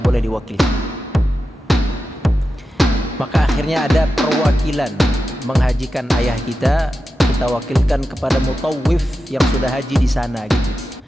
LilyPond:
\new DrumStaff \with { instrumentName = "Drums" } \drummode { \time 4/4 \tempo 4 = 109 bd4 <bd sn>4 bd4 <bd sn>4 | bd4 <bd sn>4 <bd sn>16 sn8 sn16 <bd sn>8 sn16 sn16 | <hh bd>16 hh16 hh16 hh16 <hh bd sn>16 hh16 hh16 hh16 <hh bd>16 hh16 hh16 hh16 <hh bd sn>16 hh16 hh16 hh16 | <hh bd>16 hh16 hh16 hh16 <hh bd sn>16 hh16 hh16 hh16 <hh bd>16 hh16 hh16 hh16 <hh bd sn>16 hh16 hh16 hh16 |
<hh bd>16 hh16 hh16 hh16 <hh bd sn>16 hh16 hh16 hh16 <hh bd>16 hh16 hh16 hh16 <hh bd sn>16 hh16 hho16 hh16 | }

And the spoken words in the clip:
boleh diwakilkan. Maka akhirnya ada perwakilan menghajikan ayah kita kita wakilkan kepada mutawif yang sudah haji di sana gitu.